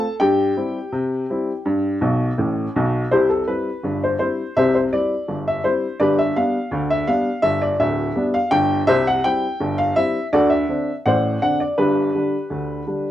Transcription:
Already playing: A4 A5
0.20 G2 G4 G5
0.57 G3 C4 E4
0.92 C3
1.30 G3 C4 E4
1.66 G2
2.01 B1 B2
2.38 A1 A2
2.76 B1 B2
3.11 C2 C3 E4 G4 C5
3.30 A4
3.48 G3 C4 E4 B4
3.83 G1 G2
4.04 C5
4.19 G3 C4 E4 C5
4.56 C2 C3 G4 C5 E5
4.75 C5
4.93 G3 C4 E4 D5
5.28 G1 G2
5.48 E5
5.64 G3 C4 E4 C5
6.00 G1 G2 G4 B4 D5
6.19 E5
6.36 G3 B3 D4 F5
6.71 D2 D3
6.90 E5
7.07 G3 B3 D4 F5
7.42 G1 G2 E5
7.62 D5
7.80 D1 D2 E5
8.16 G3 B3 D4
8.34 F5
8.51 G1 G2 G5
8.87 C2 C3 G4 C5 E5
9.07 F#5
9.24 G3 C4 E4 G5
9.60 G1 G2
9.78 F5
9.96 G3 C4 E4 E5
10.33 D2 D3 F#4 A4 D5
10.50 E5
10.69 D3 C4 D4
11.06 A1 A2 C5 D5 F#5
11.42 D3 C4 D4 F#5
11.60 D5
11.78 G1 G2 D4 G4 B4
12.15 D3 G3 D4
12.50 D2 D3
12.87 D3 G3 D4

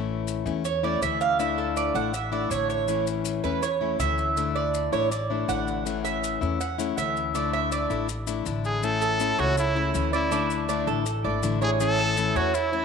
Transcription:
Already playing: A1 E3 A3 C#4 E4
0.28 maracas
0.46 E2 A3 C#4 E4, maracas
0.65 C#5, muted steel-string acoustic guitar stroke, maracas
0.83 A3 C#4 E4 D5
1.02 D2 E3 A3 C#4 E4 E5, maracas
1.21 F5, maracas
1.39 D3 A3 D4 E4 E5, maracas
1.58 A4
1.77 D5, maracas
1.94 A1 A3 D4 E4 F#5, maracas
2.13 E5, muted steel-string acoustic guitar stroke, maracas
2.32 A3 D4 E4 D5
2.50 A1 D3 A3 D4 E4 C#5, maracas
2.70 C#5, maracas
2.88 E3 A3 C#4 E4, maracas
3.07 maracas
3.25 maracas
3.44 E2 A3 C#4 E4 B4, maracas
3.63 C#5, muted steel-string acoustic guitar stroke, maracas
3.81 A3 C#4 E4
3.99 D2 E3 A3 C#4 E4 E5, maracas
4.18 maracas
4.36 D3 A3 D4 E4, maracas
4.56 D5
4.74 maracas
4.92 A1 A3 D4 E4 C#5, maracas
5.11 D5, muted steel-string acoustic guitar stroke, maracas
5.30 A3 D4 E4
5.48 A1 D3 A3 D4 E4 F#5, maracas
5.68 maracas
5.85 E3 A3 C#4 E4, maracas
6.05 E5, maracas
6.24 maracas
6.41 E2 A3 C#4 E4, maracas
6.60 F#5, muted steel-string acoustic guitar stroke, maracas
6.78 A3 C#4 E4, maracas
6.97 D2 E3 A3 C#4 E4 E5, maracas
7.17 maracas
7.34 D3 A3 D4 E4 D5, maracas
7.53 E5
7.72 D5, maracas
7.90 A1 A3 D4 E4, maracas
8.09 muted steel-string acoustic guitar stroke, maracas
8.27 A3 D4 E4, maracas
8.46 A1 D3 A3 D4 E4, maracas
8.64 G#4, maracas
8.83 E3 A3 C#4 E4 A4, maracas
9.02 A4, maracas
9.20 E3 A3 C#4 E4, maracas
9.38 C#2 F#4 C#5, maracas
9.57 E4, muted steel-string acoustic guitar stroke, maracas
9.75 A3 C#4 E4
9.94 D2 E3 A3 C#4 E4, maracas
10.12 A3 C#4 E4 D5, maracas
10.31 D3 A3 D4 E4, maracas
10.50 maracas
10.68 D3 A3 D4 E4 D5, maracas
10.87 A1 A4, maracas
11.06 muted steel-string acoustic guitar stroke, maracas
11.24 G#1 A3 D4 E4 D5
11.43 A1 D3 A3 D4 E4, maracas
11.61 A3 D4 E4 G#4 C#5, maracas
11.80 E3 A3 C#4 E4 A4, maracas
11.99 A4
12.17 E3 A3 C#4 E4, maracas
12.35 E2 F#4 C#5, maracas
12.54 E4, maracas
12.73 A3 C#4 E4

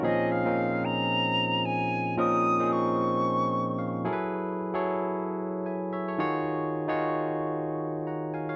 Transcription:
0.03 A#2 F3 C4 C#4 D#4 G#4 D#5
0.31 F5
0.45 A#2 F3 C4 C#4 D#4 A#4
0.84 A#5
1.65 G#5
2.17 A#2 F3 C4 C#4 D#4 A#4 D#6
2.59 A#2 F3 C4 C#4 D#4 G#4
2.72 C#6
3.79 F5
4.04 F#3 E4 G#4 A4 A#4 G#5
4.13 B4
4.74 F#3 E4 G#4 A4 C#5
5.66 E5 G#5
5.93 C#5 E5
6.08 A4 C#5
6.18 D#3 D#4 F4 F#4 G#4 C#5
6.88 D#3 D#4 F4 F#4 G#4 C#5
8.07 F#5 A#5
8.34 F5 G#5
8.49 C#5 F5

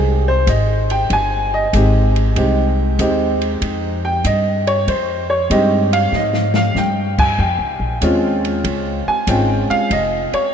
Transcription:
Already playing: C2 G#3 C4 G#4
0.28 C5
0.47 G#1 D#5, kick, hi-hat pedal, ride
0.90 G5, ride
1.10 G1 G#5, kick, ride
1.54 D#5
1.73 G#1 G#3 C4 D#4 G4, kick, hi-hat pedal, ride
2.16 ride
2.36 C2 G#3 C4 D#4 G4, kick, ride
2.99 D#2 G#3 C4 D#4 G4, kick, hi-hat pedal, ride
3.41 ride
3.61 F2, kick, ride
4.05 G5
4.24 G2 D#5, kick, hi-hat pedal, ride
4.67 C#5, ride
4.87 F2 C5, kick, ride
5.30 C#5
5.50 G2 G#3 C4 D#4 G4 D#5, kick, hi-hat pedal, ride
5.93 F5, ride
6.12 G#2 D#5, snare
6.33 snare
6.54 F5, snare
6.75 G2 G5, snare, hi-hat pedal
7.18 G#5, kick, crash
7.38 F2 G5, kick
7.58 C#2
7.79 A#1
8.01 D#2 G#3 C4 C#4 F4, kick, hi-hat pedal, ride
8.45 ride
8.64 C#2, kick, ride
9.07 G#5, muted upright bass stroke
9.27 G#1 G#3 C4 C#4 F4 G5, kick, hi-hat pedal, ride
9.70 F5, muted upright bass stroke, ride
9.90 F1 D#5, kick, ride
10.32 C#5, muted upright bass stroke, ride

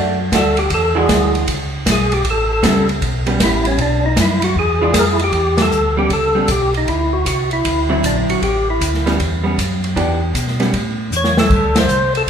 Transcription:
Already playing: F#2 A3 D4 F#4
0.32 D2 A3 D4 F#4 A4, kick, snare, hi-hat pedal, ride
0.57 G4, ride
0.70 E2 A4, kick, ride
0.95 E3 G#3 D4 F#4 G#4
1.09 D2, kick, snare, hi-hat pedal, ride
1.35 ride
1.47 C#2, kick, ride
1.86 B1, kick, snare, hi-hat pedal, ride
1.91 G#4
2.12 G4, ride
2.24 A1, kick, ride
2.30 A4
2.53 A4
2.63 C#2 G3 B3 C#4, kick, snare, hi-hat pedal, ride
2.89 ride
3.01 B1, kick, ride
3.26 G3 B3 C#4, ride
3.40 A1 E4, kick, snare, hi-hat pedal, ride
3.65 C#4, ride
3.78 B1 D4, kick, ride
4.06 D#4
4.16 F#2, kick, snare, hi-hat pedal, ride
4.21 E4
4.42 F#4, ride
4.55 E2, kick
4.59 G#4
4.82 E3 G#3 D4 F4
4.93 F2, kick, snare, hi-hat pedal, ride
4.99 A#4
5.13 E4
5.19 ride
5.24 G4
5.32 E2, kick, ride
5.58 snare, ride
5.62 A4
5.72 D2, hi-hat pedal
5.97 G3 B3 C#4 G4
6.09 C#2 A4, kick, ride
6.35 G3 B3 C#4
6.48 B1 G4, kick, hi-hat pedal, ride
6.74 D#4, ride
6.86 D2 E4, kick, ride
7.13 F#4
7.25 C2 F#4, kick, hi-hat pedal, ride
7.51 E4, ride
7.65 D2, kick, ride
7.89 D3 F#3 C4 E4
8.03 A#1 D4, kick, hi-hat pedal, ride
8.29 A#1 F#4, ride
8.42 A1 G4, kick, ride
8.70 E4
8.81 D2, kick, hi-hat pedal, ride
8.94 snare
9.06 G3 B3 C#4, snare, ride
9.19 E2, kick, ride
9.44 G3 B3 C#4
9.58 F#2, kick, hi-hat pedal, ride
9.84 ride
9.95 E2 E3 B3 D4 G4, kick, ride
10.34 B2, kick, hi-hat pedal, ride
10.47 snare
10.60 G3 B3 C#4, snare, ride
10.73 A2, kick, ride
11.10 E2, hi-hat pedal
11.16 C#5
11.24 snare
11.37 A4, snare
11.49 D2, kick, crash
11.75 C5, snare, ride
11.87 C2, hi-hat pedal
12.15 A4, ride

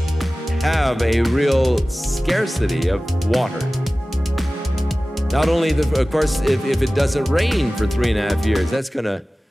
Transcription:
Already playing: D#3 A#3 G4 A#4
0.08 D#2, closed hi-hat
0.21 D#2, snare, closed hi-hat
0.47 D#2, closed hi-hat
0.60 D#2, closed hi-hat
0.73 D#2, kick, closed hi-hat
1.00 D#2, closed hi-hat
1.12 D#2, closed hi-hat
1.26 D#2, snare, closed hi-hat
1.52 D#2, closed hi-hat
1.65 D#2, closed hi-hat
1.77 F1 C4 F4 G#4, kick, closed hi-hat
2.04 F1, closed hi-hat
2.17 F1, closed hi-hat
2.30 C3, snare, closed hi-hat
2.56 C3, kick, closed hi-hat
2.69 C3, closed hi-hat
2.82 F2, kick, closed hi-hat
3.08 F2, closed hi-hat
3.21 F2, closed hi-hat
3.34 C3, snare, closed hi-hat
3.61 C3, closed hi-hat
3.73 C3, closed hi-hat
3.86 C#2 F3 G#3 C#4, kick, closed hi-hat
4.13 C#2, closed hi-hat
4.26 C#2, closed hi-hat
4.39 C#2, snare, closed hi-hat
4.65 C#2, closed hi-hat
4.78 C#2, closed hi-hat
4.91 C#2, kick, closed hi-hat
5.17 C#2, closed hi-hat
5.30 C#2, closed hi-hat
5.43 C#2, snare, closed hi-hat
5.69 C#2, closed hi-hat
5.82 C#2, closed hi-hat
5.95 C2 E3 G3 C4 G4, kick, closed hi-hat
6.21 G1, closed hi-hat
6.34 G1, closed hi-hat
6.48 G2, snare, closed hi-hat
6.74 G2, kick, closed hi-hat
6.87 G2, closed hi-hat
7.00 E2, kick, closed hi-hat
7.26 E2, closed hi-hat
7.39 E2, closed hi-hat
7.52 C2, snare, closed hi-hat
7.78 C2, closed hi-hat
7.91 C2, closed hi-hat
8.04 D#2 D#3 A#3, kick, closed hi-hat
8.30 D#2 D#4, closed hi-hat
8.43 D#2, closed hi-hat
8.56 D#2 D#3, snare, closed hi-hat

